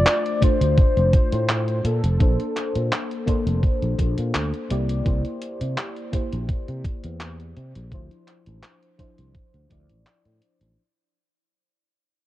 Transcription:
Already playing: A3 D4 F4 C5 D5
0.06 clap, closed hi-hat
0.26 closed hi-hat
0.40 A3 D4 F4 C5, kick, closed hi-hat
0.61 D2, closed hi-hat
0.78 kick, closed hi-hat
0.97 F1, closed hi-hat
1.13 kick, closed hi-hat
1.32 A2, closed hi-hat
1.49 clap, closed hi-hat
1.68 closed hi-hat
1.85 A#2 A4, closed hi-hat
2.04 F1, closed hi-hat
2.19 A#1 A#3 D4 A4 C5, kick, closed hi-hat
2.40 closed hi-hat
2.57 clap, closed hi-hat
2.75 A#2, closed hi-hat
2.92 clap, closed hi-hat
3.11 closed hi-hat
3.26 A#3 D4 A4 C5, kick, closed hi-hat
3.47 F1, closed hi-hat
3.63 kick, closed hi-hat
3.82 A#1, closed hi-hat
3.99 A#1, kick, closed hi-hat
4.18 A#2, closed hi-hat
4.35 D2, clap, closed hi-hat
4.54 closed hi-hat
4.70 C2 A#3 E4 G4 D5, closed hi-hat
4.89 closed hi-hat
5.05 C2 A#3 E4 G4 C5, kick, closed hi-hat
5.25 closed hi-hat
5.42 closed hi-hat
5.61 C3, closed hi-hat
5.78 clap, closed hi-hat
5.96 closed hi-hat
6.12 A#3 E4 G4 C5, kick, closed hi-hat
6.32 A#1, closed hi-hat
6.49 muted fretless electric bass stroke, kick, closed hi-hat
6.68 C3, closed hi-hat
6.84 kick, closed hi-hat
7.04 E2, closed hi-hat
7.20 clap, closed hi-hat
7.40 closed hi-hat
7.56 C3, closed hi-hat
7.75 A#1, closed hi-hat
7.91 D2 F3 D4 E4 C5, kick, closed hi-hat
8.11 closed hi-hat
8.28 clap, closed hi-hat
8.46 A1, closed hi-hat
8.63 clap, closed hi-hat
8.83 closed hi-hat
8.98 F3 D4 E4 C5, kick, closed hi-hat
9.18 C2, closed hi-hat
9.35 kick, closed hi-hat
9.54 D2, closed hi-hat
9.69 D2 F3 D4 E4 D5, kick, closed hi-hat
9.89 A1, closed hi-hat
10.06 clap, closed hi-hat
10.25 A2, closed hi-hat
10.42 closed hi-hat
10.61 A1, closed hi-hat

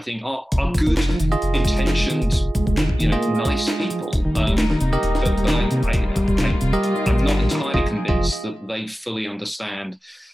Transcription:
0.52 F1, kick, closed hi-hat, shaker
0.64 F3
0.74 F1, kick, closed hi-hat, shaker
0.86 F1 A#3, kick, shaker
0.97 snare, clap, closed hi-hat, shaker
1.09 F3, snare
1.20 F1 D#3, closed hi-hat, shaker
1.32 D#3 F4 G#4 D#5, shaker
1.42 F1, closed hi-hat, shaker
1.54 snare, shaker
1.65 G#3, kick, closed hi-hat, shaker
1.76 closed hi-hat, shaker
1.87 F3, snare, clap, closed hi-hat, shaker
1.99 G#3
2.10 D#3, closed hi-hat, shaker
2.22 F1, closed hi-hat, shaker
2.32 kick, closed hi-hat, shaker
2.55 F1 G#3, kick, closed hi-hat, shaker
2.67 F1 G#3, kick, shaker
2.77 D#3, snare, clap, closed hi-hat, shaker
2.89 kick
3.00 F1 D#3, closed hi-hat, shaker
3.12 A#3 F4 G#4 D#5, shaker
3.22 closed hi-hat, shaker
3.35 F4, shaker
3.45 G#3, kick, closed hi-hat, shaker
3.57 shaker
3.68 snare, clap, closed hi-hat, shaker
3.80 snare
3.90 F3, closed hi-hat, shaker
4.02 shaker
4.13 D#1 G3 A#3 D#4, kick, closed hi-hat, shaker
4.25 D#3
4.35 D#1, kick, closed hi-hat, shaker
4.47 D#1 G3, kick, shaker
4.58 snare, clap, closed hi-hat, shaker
4.70 D#3, snare
4.80 D#1 C3, closed hi-hat, shaker
4.93 C3 G4 A#4 D#5, shaker
5.03 D#1, closed hi-hat, shaker
5.15 snare, shaker
5.25 G3, kick, closed hi-hat, shaker
5.37 closed hi-hat, shaker
5.48 D#3, snare, clap, closed hi-hat, shaker
5.60 G3
5.71 C3, closed hi-hat, shaker
5.83 D#1, closed hi-hat, shaker
5.93 F4, kick, closed hi-hat, shaker
6.16 D#1 G3, kick, closed hi-hat, shaker
6.28 D#1 G3, kick, shaker
6.38 C3, snare, clap, closed hi-hat, shaker
6.50 kick
6.61 D#1 C3, closed hi-hat, shaker
6.73 G3 G4 A#4 D#5, shaker
6.83 closed hi-hat, shaker
6.95 D#4, shaker
7.06 A#1 G3, kick, closed hi-hat, shaker
7.18 G1, shaker
7.29 snare, clap, closed hi-hat, shaker
7.41 A#1, snare
7.51 D#3, snare, closed hi-hat, shaker
7.63 shaker
7.74 F1 F3 G#3 C4 D#4 F4 G#4 D#5, kick
8.08 F1 F3 F4 G#4 D#5, kick

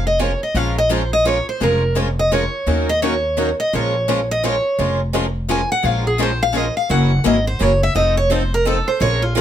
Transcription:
Already playing: F1
0.07 D#5
0.19 F3 G#3 C#4 F4 A#4 C#5
0.43 D#5
0.55 A#1 F3 G#3 C#4 F4 A#4 F5
0.78 D#5
0.89 F3 G#3 C#4 F4 A#4 C5
1.13 D#5
1.25 F3 G#3 C#4 F4 A#4 C#5
1.49 C5
1.60 F1 F3 G#3 C#4 F4 A#4
1.95 F3 G#3 C#4 F4 A#4
2.19 D#5
2.31 F3 G#3 C#4 F4 A#4 C#5
2.67 D#2 D#3 F#3 A#3 C#4 D#4 F#4 A#4
2.89 D#5
3.02 D#3 F#3 A#3 C#4 D#4 F#4 A#4 C#5
3.37 D#3 F#3 A#3 C#4 D#4 F#4 A#4
3.60 D#5
3.73 A#1 F3 G#3 C#4 F4 A#4 C#5
4.08 F3 G#3 C#4 F4 A#4
4.31 D#5
4.43 F3 G#3 C#4 F4 A#4 C#5
4.79 F1 F3 G#3 C#4 F4 A#4
5.14 F3 G#3 C#4 F4 A#4
5.49 F3 G#3 C#4 F4 A#4 G#5
5.72 F#5
5.83 A#1 F3 G#3 C#4 F4 A#4 F5
6.07 G#4
6.18 F3 G#3 C#4 F4 A#4
6.23 C5
6.43 F5
6.52 F3 G#3 C#4 F4 A#4
6.57 D#5
6.77 F5
6.89 F#1 C#3 E3 F#3 A#3 C#4 E4 F#4 A#4 F#5
7.24 G#1 C#3 E3 F#3 A#3 C#4 E4 F#4 A#4 D#5
7.47 C5
7.59 F#1 C#3 E3 F#3 A#3 C#4 E4 F#4 A#4 C#5
7.83 E5
7.95 F1 F3 C4 D#4 A4 D#5
8.17 C#5
8.31 F3 C4 D#4 A4 C5
8.54 A#4
8.66 F3 C4 D#4 A4
8.88 C5
9.01 A#1 F3 G#3 C#4 F4 A#4 C#5
9.22 F4
9.35 F3 G#3 C#4 F4 G#4 A#4

